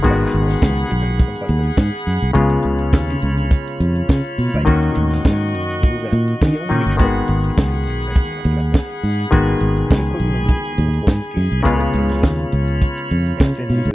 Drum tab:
HH |xxxx-xxxxxxx-xox|xxxx-xxxxxxx-xox|xxxx-xxxxxxx-xox|xxxx-xxxxxxx-xox|
SD |---oo-------o---|----o-------o---|---oo-------o---|----o-------o---|
BD |o---o---o---o---|o---o---o---o---|o---o---o---o---|o---o---o---o---|

HH |xxxx-xxxxxxx-xox|xxxx-xxxxxxx-xox|
SD |----o-------o---|---oo-------o---|
BD |o---o---o---o---|o---o---o---o---|